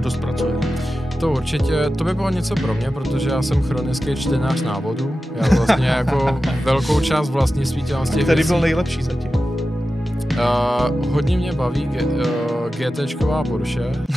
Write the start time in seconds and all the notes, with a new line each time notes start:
Already playing: E1 E3 G#3 B3 D#4 E4 F#4 G#4 B4 D#5
0.14 closed hi-hat
0.38 G#3 D#4 E4 B4, closed hi-hat
0.62 snare, closed hi-hat
0.87 closed hi-hat
1.11 closed hi-hat
1.36 closed hi-hat
1.59 A1 A3 C#4 G#4 B4, kick, closed hi-hat
1.84 closed hi-hat
2.08 closed hi-hat
2.32 closed hi-hat
2.57 snare, closed hi-hat
2.81 closed hi-hat
3.03 C#2 C#3 E3 B3 C#4 D#4 B4, closed hi-hat
3.29 closed hi-hat
3.53 B1, kick, closed hi-hat
3.78 closed hi-hat
4.02 C#2, closed hi-hat
4.25 C#2 E3 C#4 D#4 B4, closed hi-hat
4.50 snare, closed hi-hat
4.74 closed hi-hat
4.99 closed hi-hat
5.23 closed hi-hat
5.46 B1 A3 B3 E4 F#4 B4, kick, closed hi-hat
5.71 closed hi-hat
6.20 closed hi-hat
6.44 snare, closed hi-hat
6.68 closed hi-hat
6.90 E1 E3 G#3 D#4 E4 F#4 G#4 B4 D#5, kick, closed hi-hat
7.16 closed hi-hat
7.40 E1, kick, closed hi-hat
7.65 closed hi-hat
7.89 closed hi-hat
8.12 G#3 D#4 E4 B4, closed hi-hat
8.37 snare, closed hi-hat
8.62 closed hi-hat
8.86 closed hi-hat
9.10 closed hi-hat
9.33 A1 A3 C#4 G#4 B4, kick, closed hi-hat
9.58 closed hi-hat
10.06 closed hi-hat
10.30 snare, closed hi-hat
10.55 closed hi-hat
10.77 C#2 C#3 E3 B3 C#4 D#4 B4, closed hi-hat
11.03 closed hi-hat
11.27 B1, kick, closed hi-hat
11.51 closed hi-hat
11.75 C#2, closed hi-hat
11.99 C#2 E3 C#4 D#4 B4, closed hi-hat
12.24 snare, closed hi-hat
12.49 closed hi-hat
12.73 closed hi-hat
12.97 closed hi-hat
13.20 B1 A3 E4 F#4 B4, kick, closed hi-hat
13.45 closed hi-hat
13.94 closed hi-hat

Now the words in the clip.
dost pracuje. To určitě, to by bylo něco pro mě, protože já jsem chronický čtenář návodu. Já vlastně jako velkou část vlastnictví těch Který věcí... byl nejlepší zatím? Uh, hodně mě baví uh, GTčková Porsche,